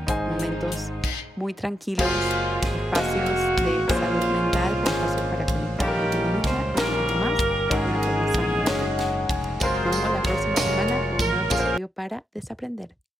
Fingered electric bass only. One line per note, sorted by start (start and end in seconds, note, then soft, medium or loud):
0.09 1.00 G#1 medium
1.99 2.59 F#1 medium
2.63 2.92 G#1 medium
2.95 3.54 F1 medium
3.58 3.87 A1 medium
3.90 4.49 A#1 loud
4.54 4.83 C2 medium
4.86 5.45 G#1 medium
5.49 5.78 A1 medium
5.80 6.40 A#1 loud
6.44 6.73 C#2 medium
6.77 7.36 A#1 medium
7.39 7.68 G1 medium
7.72 8.31 G#1 loud
8.35 8.64 A#1 medium
8.68 9.27 F#1 medium
9.30 9.59 F1 medium
9.62 10.21 F#1 medium
10.25 10.54 G#1 medium
10.58 11.17 F1 medium
11.20 11.49 A1 medium
11.52 11.78 A#1 loud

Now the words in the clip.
momentos muy tranquilos, espacios de salud mental y espacios para conectar contigo misma y con los demás de una forma sana y auténtica. Nos vemos la próxima semana con un nuevo episodio para desaprender.